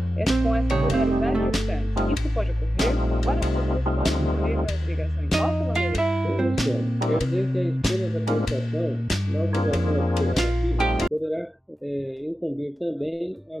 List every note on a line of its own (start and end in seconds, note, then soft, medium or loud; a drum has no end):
0.00 0.24 F2 medium
0.26 0.88 A#1 medium
0.26 0.70 C4 medium
0.26 0.70 C5 medium
0.26 kick soft
0.26 snare medium
0.26 hi-hat pedal medium
0.26 ride medium
0.70 1.49 C3 medium
0.70 0.90 C#3 medium
0.70 1.49 G3 medium
0.70 1.49 A3 medium
0.70 1.49 D#4 medium
0.70 1.50 G4 medium
0.70 0.89 C#5 loud
0.70 ride soft
0.90 1.51 F1 medium
0.90 1.34 C4 medium
0.90 kick soft
0.90 ride medium
0.94 1.34 C5 medium
1.35 2.13 A3 medium
1.35 2.13 A4 medium
1.53 2.14 G1 medium
1.53 kick soft
1.53 snare medium
1.53 hi-hat pedal medium
1.53 ride medium
1.96 2.14 G3 medium
1.96 2.14 A3 medium
1.96 2.14 C4 medium
1.96 2.14 D#4 medium
1.96 2.14 F4 medium
1.96 ride soft
2.16 2.77 A1 medium
2.16 kick soft
2.16 ride medium
2.78 3.40 A#1 medium
2.78 3.77 G3 medium
2.78 3.77 A3 medium
2.78 3.77 C4 medium
2.78 3.77 D#4 medium
2.78 3.77 F4 medium
2.78 kick soft
2.78 snare medium
2.78 hi-hat pedal medium
2.78 ride medium
3.23 ride soft
3.42 4.03 C2 medium
3.42 kick soft
3.42 ride medium
3.86 4.64 G3 medium
3.86 4.64 A3 medium
3.86 4.64 C4 medium
3.86 4.64 D#4 medium
3.86 4.65 F4 medium
4.05 4.66 D2 medium
4.05 kick soft
4.05 snare medium
4.05 hi-hat pedal medium
4.05 ride medium
4.68 5.30 D#2 medium
4.68 kick soft
4.68 ride medium
5.31 5.93 F2 medium
5.31 5.75 D#4 medium
5.31 5.75 D#5 medium
5.31 kick soft
5.31 snare medium
5.31 hi-hat pedal medium
5.31 ride medium
5.75 5.95 F4 medium
5.75 5.94 F5 loud
5.75 ride soft
5.95 6.56 G2 medium
5.95 6.38 E5 medium
5.95 kick soft
5.95 ride medium
5.99 6.39 E4 medium
6.39 7.17 C4 soft
6.39 7.17 C5 medium
6.58 7.19 A#2 medium
6.58 kick soft
6.58 snare medium
6.58 hi-hat pedal medium
6.58 ride medium
7.01 7.18 G3 medium
7.01 7.19 A#3 medium
7.01 7.19 C4 medium
7.01 7.19 D4 medium
7.01 7.19 E4 medium
7.01 ride soft
7.20 7.82 C3 medium
7.20 kick soft
7.20 ride medium
7.84 8.45 A2 medium
7.84 kick soft
7.84 snare medium
7.84 hi-hat pedal medium
7.84 ride medium
8.27 8.45 G#3 medium
8.27 8.45 A#3 medium
8.27 8.45 C4 medium
8.27 8.45 D4 medium
8.27 8.45 F4 medium
8.27 ride soft
8.47 9.08 A#2 medium
8.47 kick soft
8.47 ride medium
9.10 9.71 G2 medium
9.10 kick soft
9.10 snare medium
9.10 hi-hat pedal medium
9.10 ride medium
9.53 10.32 A#3 medium
9.53 10.32 C4 medium
9.53 10.32 D4 medium
9.53 10.32 F4 medium
9.53 10.32 G#4 medium
9.53 ride soft
9.73 10.34 F2 medium
9.73 kick soft
9.73 ride medium
10.17 ride medium
10.36 10.97 A#1 medium
10.36 10.79 F4 medium
10.36 10.79 F5 medium
10.36 kick soft
10.36 snare medium
10.36 hi-hat pedal medium
10.36 ride medium
10.79 11.07 G3 medium
10.79 11.07 A3 medium
10.79 11.07 C4 medium
10.79 11.07 D#4 medium
10.79 11.07 F4 medium
10.79 10.99 G4 loud
10.79 10.99 G5 loud
10.79 ride soft
10.99 11.07 F1 medium
10.99 11.07 F4 medium
10.99 11.07 F5 medium
10.99 kick soft
10.99 ride medium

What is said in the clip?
é com essa pluralidade de optantes. Isso pode ocorrer? Várias pessoas podem escolher a obrigação imposta, Vanderlei? Sim, Luciano. Quer dizer que a escolha da prestação na obrigação alternativa poderá é, incumbir também a